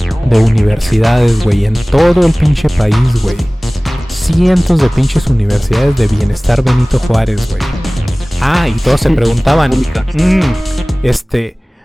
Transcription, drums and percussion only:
0.11 kick, closed hi-hat
0.23 kick
0.34 open hi-hat
0.47 closed hi-hat
0.58 kick, closed hi-hat
0.81 open hi-hat
0.93 closed hi-hat
1.05 kick, clap, closed hi-hat
1.17 open hi-hat
1.28 open hi-hat
1.40 closed hi-hat
1.52 kick, closed hi-hat
1.75 open hi-hat
1.87 closed hi-hat
1.98 kick, clap, closed hi-hat
2.22 open hi-hat
2.34 closed hi-hat
2.45 kick, closed hi-hat
2.69 open hi-hat
2.81 closed hi-hat
2.92 kick, clap, closed hi-hat
3.04 open hi-hat
3.16 open hi-hat
3.28 closed hi-hat
3.39 kick, closed hi-hat
3.63 open hi-hat
3.75 closed hi-hat
3.86 kick, clap, closed hi-hat
3.98 kick
4.09 open hi-hat
4.22 closed hi-hat
4.33 kick, closed hi-hat
4.56 open hi-hat
4.68 closed hi-hat
4.80 kick, clap, closed hi-hat
4.92 open hi-hat
5.03 open hi-hat
5.15 closed hi-hat
5.27 kick, closed hi-hat
5.50 open hi-hat
5.62 closed hi-hat
5.74 kick, clap, closed hi-hat
5.97 open hi-hat
6.09 closed hi-hat
6.20 kick, closed hi-hat
6.44 open hi-hat
6.56 closed hi-hat
6.67 kick, clap, closed hi-hat
6.79 open hi-hat
6.91 open hi-hat
7.03 closed hi-hat
7.14 kick, closed hi-hat
7.26 open hi-hat
7.38 open hi-hat
7.50 closed hi-hat
7.61 kick, clap, closed hi-hat
7.73 kick, high tom
7.84 snare, open hi-hat
7.97 closed hi-hat, mid tom
8.08 kick, closed hi-hat, crash
8.31 open hi-hat
8.43 closed hi-hat
8.55 kick, clap, closed hi-hat
8.67 open hi-hat
8.78 open hi-hat
8.90 closed hi-hat
9.02 kick, closed hi-hat
9.25 open hi-hat
9.37 closed hi-hat
9.48 kick, clap, closed hi-hat
9.72 open hi-hat
9.84 closed hi-hat
9.95 kick, closed hi-hat
10.19 open hi-hat
10.31 closed hi-hat
10.42 kick, clap, closed hi-hat
10.54 open hi-hat
10.65 open hi-hat
10.78 closed hi-hat
10.89 kick, closed hi-hat
11.12 open hi-hat

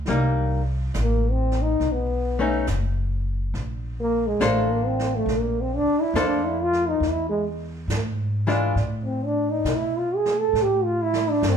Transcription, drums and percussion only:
0.06 brush sweep, snare
0.94 snare, hi-hat pedal
1.51 snare
1.81 brush sweep, snare
2.67 snare, hi-hat pedal
3.54 brush sweep, snare
4.41 snare, hi-hat pedal
4.99 snare
5.28 brush sweep, snare
6.15 snare, hi-hat pedal
6.73 snare
7.03 brush sweep, snare
7.90 snare, hi-hat pedal
8.48 snare
8.77 brush sweep, snare
9.65 snare, hi-hat pedal
10.26 snare
10.55 brush sweep, snare
11.14 snare
11.43 snare, hi-hat pedal

